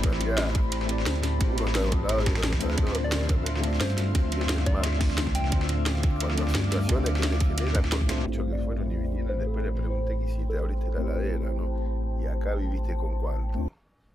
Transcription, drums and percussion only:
0.03 kick, closed hi-hat, ride
0.13 snare
0.21 closed hi-hat, ride
0.38 snare, closed hi-hat, ride
0.47 snare
0.55 kick, closed hi-hat, ride
0.72 closed hi-hat, ride
0.81 snare
0.89 closed hi-hat, ride
0.98 snare
1.06 snare, closed hi-hat, ride
1.16 ride
1.23 snare, open hi-hat, ride
1.41 kick, closed hi-hat, ride
1.58 closed hi-hat, ride
1.67 snare
1.75 snare, closed hi-hat, ride
1.84 snare
1.92 kick, closed hi-hat, ride
2.09 closed hi-hat, ride
2.18 snare
2.26 kick, snare, closed hi-hat, ride
2.35 snare, ride
2.43 snare, closed hi-hat, ride
2.53 kick, snare, ride
2.61 open hi-hat, ride
2.70 snare
2.78 kick, closed hi-hat, ride
2.87 snare
2.95 closed hi-hat, ride
3.12 snare, closed hi-hat, ride
3.21 snare
3.29 kick, closed hi-hat, ride
3.46 closed hi-hat, ride
3.56 snare
3.64 closed hi-hat, ride
3.73 snare
3.81 snare, closed hi-hat, ride
3.90 ride
3.98 snare, open hi-hat, ride
4.15 kick, closed hi-hat, ride
4.32 closed hi-hat, ride
4.41 snare
4.49 snare, closed hi-hat, ride
4.58 snare
4.66 kick, closed hi-hat, ride
4.83 snare, closed hi-hat, ride
4.93 snare
5.01 kick, snare, closed hi-hat, open hi-hat
5.10 snare
5.18 snare, closed hi-hat, ride
5.27 kick, snare
5.35 open hi-hat, ride
5.44 snare
5.52 kick, closed hi-hat, ride
5.61 snare
5.69 closed hi-hat, ride
5.86 snare, closed hi-hat, ride
5.95 snare
6.03 kick, closed hi-hat, ride
6.20 closed hi-hat, ride
6.30 snare
6.38 closed hi-hat, ride
6.47 snare
6.55 snare, closed hi-hat, ride
6.64 ride
6.72 snare, open hi-hat, ride
6.89 kick, closed hi-hat, ride
7.06 closed hi-hat, ride
7.15 snare
7.23 snare, closed hi-hat, ride
7.32 snare
7.40 kick, closed hi-hat, ride
7.58 closed hi-hat, ride
7.67 snare
7.75 kick, closed hi-hat, ride
7.84 snare
7.92 snare, closed hi-hat, ride
8.01 kick
8.09 snare, open hi-hat, ride
8.18 snare
8.26 closed hi-hat, crash
8.44 closed hi-hat
8.61 closed hi-hat
8.78 closed hi-hat
8.95 closed hi-hat
9.12 closed hi-hat
9.29 closed hi-hat
9.46 closed hi-hat
9.64 closed hi-hat
9.81 closed hi-hat
9.98 closed hi-hat
10.15 closed hi-hat
10.32 closed hi-hat
10.49 closed hi-hat
10.66 closed hi-hat
10.83 closed hi-hat
11.01 closed hi-hat
11.18 closed hi-hat
11.35 closed hi-hat
11.52 closed hi-hat
11.69 closed hi-hat
11.86 closed hi-hat
12.03 closed hi-hat
12.21 closed hi-hat
12.38 closed hi-hat
12.55 closed hi-hat
12.72 closed hi-hat
12.89 closed hi-hat
13.06 closed hi-hat
13.23 closed hi-hat
13.40 closed hi-hat
13.58 closed hi-hat

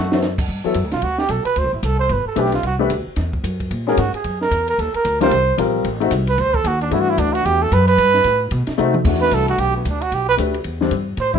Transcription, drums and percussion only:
0.12 snare
0.22 snare, hi-hat pedal
0.38 kick, crash
0.49 kick
0.74 kick, hi-hat pedal, ride
0.92 snare, ride
1.02 kick, ride
1.18 snare
1.29 kick, hi-hat pedal, ride
1.45 ride
1.56 kick, ride
1.83 kick, hi-hat pedal, ride
2.09 kick, ride
2.36 kick, hi-hat pedal, ride
2.46 snare
2.52 snare, ride
2.63 kick, ride
2.90 kick, hi-hat pedal, ride
3.16 kick, snare, ride
3.33 kick
3.44 kick, hi-hat pedal, ride
3.60 kick, ride
3.71 kick, ride
3.88 snare
3.97 kick, hi-hat pedal, ride
4.14 ride
4.24 kick, ride
4.41 snare
4.51 kick, hi-hat pedal, ride
4.68 ride
4.78 kick, ride
4.94 ride
5.05 kick, hi-hat pedal, ride
5.21 snare, ride
5.31 kick, ride
5.58 kick, hi-hat pedal, ride
5.85 kick, ride
6.01 ride
6.11 kick, hi-hat pedal, ride
6.27 ride
6.38 kick, ride
6.54 kick
6.65 kick, hi-hat pedal, ride
6.81 ride
6.91 kick, ride
7.18 kick, hi-hat pedal, ride
7.35 ride
7.45 kick, ride
7.72 kick, hi-hat pedal, ride
7.88 ride
7.98 kick, ride
8.14 snare
8.24 kick, hi-hat pedal, ride
8.51 kick, ride
8.67 snare, ride
8.78 hi-hat pedal
8.94 high tom
9.05 kick, crash
9.14 snare
9.23 snare
9.31 kick, hi-hat pedal, ride
9.48 ride
9.58 kick, ride
9.85 kick, hi-hat pedal, ride
10.02 ride
10.12 kick, ride
10.38 kick, hi-hat pedal, ride
10.54 ride
10.64 kick, ride
10.81 snare
10.91 kick, hi-hat pedal, ride
11.17 kick, ride
11.34 kick

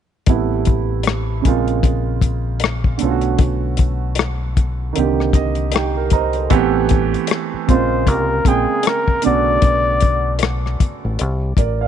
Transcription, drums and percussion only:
0.26 kick, closed hi-hat
0.65 kick, closed hi-hat
1.03 closed hi-hat
1.07 cross-stick
1.45 kick, closed hi-hat
1.68 closed hi-hat
1.83 kick, closed hi-hat
2.21 kick, closed hi-hat
2.60 closed hi-hat
2.64 cross-stick
2.84 kick
2.99 closed hi-hat
3.21 closed hi-hat
3.39 kick, closed hi-hat
3.77 kick, closed hi-hat
4.15 closed hi-hat
4.19 cross-stick
4.57 kick, closed hi-hat
4.96 closed hi-hat
5.20 cross-stick
5.33 kick, closed hi-hat
5.55 closed hi-hat
5.72 closed hi-hat
5.76 cross-stick
6.10 kick, closed hi-hat
6.33 closed hi-hat
6.50 kick, closed hi-hat
6.89 kick, closed hi-hat
7.14 closed hi-hat
7.27 closed hi-hat
7.31 cross-stick
7.69 kick, closed hi-hat
8.07 kick, closed hi-hat
8.45 kick, closed hi-hat
8.83 closed hi-hat
8.87 cross-stick
9.08 kick
9.22 closed hi-hat
9.62 kick, closed hi-hat
10.01 kick, closed hi-hat
10.39 closed hi-hat
10.43 cross-stick
10.66 cross-stick
10.80 kick, closed hi-hat
11.19 closed hi-hat
11.57 kick, closed hi-hat

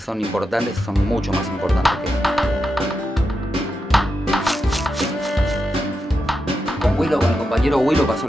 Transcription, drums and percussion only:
0.23 snare
0.59 snare
0.77 mid tom
0.95 kick, closed hi-hat
1.33 snare, closed hi-hat
1.51 closed hi-hat
1.69 kick, closed hi-hat
2.06 snare, closed hi-hat
2.25 closed hi-hat
2.43 kick, closed hi-hat
2.80 snare, closed hi-hat
2.98 closed hi-hat
3.17 kick, closed hi-hat
3.54 snare, closed hi-hat
3.72 closed hi-hat
3.90 kick, closed hi-hat
4.27 snare, closed hi-hat
4.45 closed hi-hat
4.64 kick, closed hi-hat
5.01 snare, closed hi-hat
5.19 closed hi-hat
5.37 kick, closed hi-hat
5.74 snare, closed hi-hat
5.92 closed hi-hat
6.11 kick, closed hi-hat
6.47 snare, closed hi-hat
6.65 snare
6.84 kick, closed hi-hat
7.02 closed hi-hat
7.21 snare, closed hi-hat
7.39 closed hi-hat
7.57 kick, closed hi-hat
7.76 closed hi-hat
7.94 snare, closed hi-hat
8.13 closed hi-hat

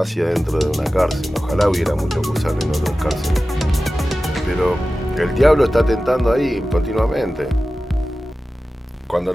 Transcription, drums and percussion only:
0.36 kick, closed hi-hat, cabasa
0.48 cabasa
0.61 closed hi-hat
0.74 closed hi-hat, cabasa
0.86 kick, closed hi-hat, cabasa
0.99 cabasa
1.11 closed hi-hat
1.24 closed hi-hat, cabasa
1.36 kick, closed hi-hat, cabasa
1.49 cabasa
1.61 closed hi-hat
1.74 closed hi-hat, cabasa
1.86 kick, closed hi-hat, cabasa
1.99 cabasa
2.11 closed hi-hat
2.24 closed hi-hat, cabasa
2.36 kick, closed hi-hat, cabasa
2.48 cabasa
2.61 closed hi-hat
2.74 closed hi-hat, cabasa
2.86 kick, closed hi-hat, cabasa
2.99 cabasa
3.11 closed hi-hat
3.24 closed hi-hat, cabasa
3.35 kick, closed hi-hat, cabasa
3.49 cabasa
3.61 kick, closed hi-hat
3.74 closed hi-hat, cabasa
3.86 kick, closed hi-hat, cabasa
3.99 kick, cabasa
4.11 kick, closed hi-hat
4.24 kick, closed hi-hat, cabasa
4.36 kick, clap

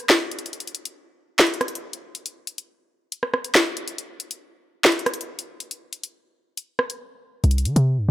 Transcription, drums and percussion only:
0.10 snare, clap
0.31 closed hi-hat
0.39 closed hi-hat
0.46 closed hi-hat
0.53 closed hi-hat
0.60 closed hi-hat
0.67 closed hi-hat
0.75 closed hi-hat
0.85 closed hi-hat
1.39 snare, clap, closed hi-hat
1.47 closed hi-hat
1.54 closed hi-hat
1.61 cross-stick, closed hi-hat
1.68 closed hi-hat
1.75 closed hi-hat
1.93 closed hi-hat
2.15 closed hi-hat
2.26 closed hi-hat
2.47 closed hi-hat
2.58 closed hi-hat
3.12 closed hi-hat
3.23 cross-stick
3.34 cross-stick
3.44 closed hi-hat
3.55 snare, clap
3.77 closed hi-hat
3.88 closed hi-hat
3.98 closed hi-hat
4.20 closed hi-hat
4.31 closed hi-hat
4.84 snare, clap, closed hi-hat
4.92 closed hi-hat
4.99 closed hi-hat
5.06 cross-stick, closed hi-hat
5.14 closed hi-hat
5.21 closed hi-hat
5.39 closed hi-hat
5.60 closed hi-hat
5.71 closed hi-hat
5.93 closed hi-hat
6.03 closed hi-hat
6.57 closed hi-hat
6.79 cross-stick
6.90 closed hi-hat
7.44 closed hi-hat
7.51 closed hi-hat
7.58 closed hi-hat
7.65 closed hi-hat
7.76 closed hi-hat

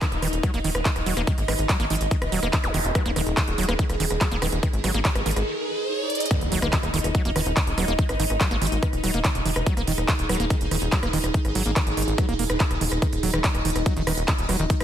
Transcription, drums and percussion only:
0.01 kick, cross-stick, clap, closed hi-hat
0.12 closed hi-hat
0.22 cross-stick, open hi-hat
0.28 closed hi-hat
0.33 closed hi-hat
0.43 kick, cross-stick, closed hi-hat
0.54 closed hi-hat
0.64 open hi-hat
0.75 cross-stick, closed hi-hat
0.85 kick, clap, closed hi-hat
0.96 cross-stick, closed hi-hat
1.06 open hi-hat
1.17 cross-stick, closed hi-hat
1.27 kick, closed hi-hat
1.38 closed hi-hat
1.48 cross-stick, open hi-hat
1.59 closed hi-hat
1.69 kick, cross-stick, clap, closed hi-hat
1.80 closed hi-hat
1.90 open hi-hat
1.96 closed hi-hat
2.01 closed hi-hat
2.11 kick, closed hi-hat
2.22 cross-stick, closed hi-hat
2.32 open hi-hat
2.43 cross-stick, closed hi-hat
2.53 kick, clap, closed hi-hat
2.64 cross-stick, closed hi-hat
2.74 open hi-hat
2.85 closed hi-hat
2.95 kick, cross-stick, closed hi-hat
3.06 closed hi-hat
3.16 cross-stick, open hi-hat
3.27 closed hi-hat
3.37 kick, cross-stick, clap, closed hi-hat
3.48 closed hi-hat
3.58 open hi-hat
3.63 closed hi-hat
3.69 cross-stick, closed hi-hat
3.79 kick, closed hi-hat
3.90 cross-stick, closed hi-hat
4.00 open hi-hat
4.11 cross-stick, closed hi-hat
4.21 kick, clap, closed hi-hat
4.31 closed hi-hat
4.42 cross-stick, open hi-hat
4.52 closed hi-hat
4.63 kick, cross-stick, closed hi-hat
4.73 closed hi-hat
4.84 cross-stick, open hi-hat
4.94 closed hi-hat
5.05 kick, clap, closed hi-hat
5.15 cross-stick, closed hi-hat
5.26 open hi-hat
5.31 closed hi-hat
5.36 cross-stick, closed hi-hat
6.10 closed hi-hat
6.15 closed hi-hat
6.20 closed hi-hat
6.26 closed hi-hat
6.31 kick, cross-stick
6.41 closed hi-hat
6.52 open hi-hat
6.62 cross-stick, closed hi-hat
6.73 kick, clap, closed hi-hat
6.83 cross-stick, closed hi-hat
6.94 open hi-hat
6.99 closed hi-hat
7.04 cross-stick, closed hi-hat
7.15 kick, closed hi-hat
7.25 closed hi-hat
7.36 cross-stick, open hi-hat
7.46 closed hi-hat
7.57 kick, cross-stick, clap, closed hi-hat
7.67 closed hi-hat
7.78 cross-stick, open hi-hat
7.88 closed hi-hat
7.99 kick, closed hi-hat
8.09 cross-stick, closed hi-hat
8.20 open hi-hat
8.30 cross-stick, closed hi-hat
8.41 kick, clap, closed hi-hat
8.51 cross-stick, closed hi-hat
8.62 open hi-hat
8.67 closed hi-hat
8.72 closed hi-hat
8.83 kick, cross-stick, closed hi-hat
8.93 closed hi-hat
9.04 cross-stick, open hi-hat
9.14 closed hi-hat
9.25 kick, cross-stick, clap, closed hi-hat
9.35 closed hi-hat
9.46 open hi-hat
9.56 cross-stick, closed hi-hat
9.66 kick, closed hi-hat
9.77 cross-stick, closed hi-hat
9.87 open hi-hat
9.98 cross-stick, closed hi-hat
10.08 kick, clap, closed hi-hat
10.19 closed hi-hat
10.29 cross-stick, open hi-hat
10.35 closed hi-hat
10.40 closed hi-hat
10.50 kick, cross-stick, closed hi-hat
10.61 closed hi-hat
10.71 cross-stick, open hi-hat
10.82 closed hi-hat
10.92 kick, clap, closed hi-hat
11.03 cross-stick, closed hi-hat
11.13 open hi-hat
11.24 cross-stick, closed hi-hat
11.34 kick, closed hi-hat
11.45 cross-stick, closed hi-hat
11.55 open hi-hat
11.66 closed hi-hat
11.76 kick, cross-stick, clap, closed hi-hat
11.87 closed hi-hat
11.97 open hi-hat
12.02 closed hi-hat
12.08 closed hi-hat
12.18 kick, cross-stick, closed hi-hat
12.29 closed hi-hat
12.39 open hi-hat
12.50 cross-stick, closed hi-hat
12.60 kick, clap, closed hi-hat
12.71 cross-stick, closed hi-hat
12.81 open hi-hat
12.92 cross-stick, closed hi-hat
13.02 kick, cross-stick, closed hi-hat
13.13 closed hi-hat
13.23 open hi-hat
13.34 cross-stick, closed hi-hat
13.44 kick, clap, closed hi-hat
13.55 cross-stick, closed hi-hat
13.65 open hi-hat
13.70 closed hi-hat
13.76 cross-stick, closed hi-hat
13.86 kick, closed hi-hat
13.97 closed hi-hat
14.07 cross-stick, open hi-hat
14.17 closed hi-hat
14.28 kick, cross-stick, clap, closed hi-hat
14.38 closed hi-hat
14.49 cross-stick, open hi-hat
14.59 closed hi-hat
14.70 kick, closed hi-hat
14.80 cross-stick, closed hi-hat

